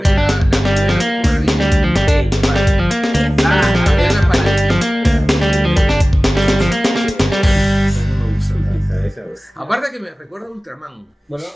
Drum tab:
CC |----------------|----------------|----------------|--------------x-|
HH |x-x-x-x-x-o-x-x-|xx-xx-x-x-x-x-x-|x-x-x-x-x-o-x-x-|x-x-x-x-xx-xx---|
SD |--o-oo-o----oo--|o--ooo---o--o-oo|--o-oo-o----oo--|-o--oooo-oo-oo--|
BD |o--o------o---o-|-o----o---------|o--o------o-----|o-oo----------o-|

CC |----------------|----------------|
HH |----------------|----------------|
SD |----------------|----------------|
BD |----------------|----------------|